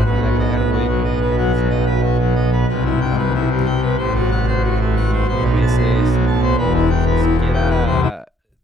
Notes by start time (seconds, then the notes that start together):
0.05 B1 B2 B4
0.22 F#4
0.39 D#5
0.56 B4
0.72 F#4
0.88 F#3
1.04 D#5
1.21 B4
1.37 F#3 F#4
1.54 F#3
1.70 D#5
1.86 B4
2.02 F#4
2.19 F#3
2.35 D#5
2.52 B4
2.69 C2 C3 B4
2.84 E4
3.01 G5
3.18 B4
3.34 E4
3.50 G3
3.66 G5
3.82 B4
3.98 A1 A2 C5
4.15 F#4
4.31 F#5
4.47 C5
4.64 F#4
4.80 A3
4.96 F#5
5.13 C5
5.28 B1 B2 C5
5.45 D#4
5.61 A5
5.77 C5
5.94 D#4
6.10 F#3
6.26 A5
6.42 C5
6.58 E1 E2 B4
6.74 E4
6.90 G5
7.06 B4
7.22 E4
7.38 B2
7.54 G5
7.70 B4
7.86 C2 C3 C5
8.03 E4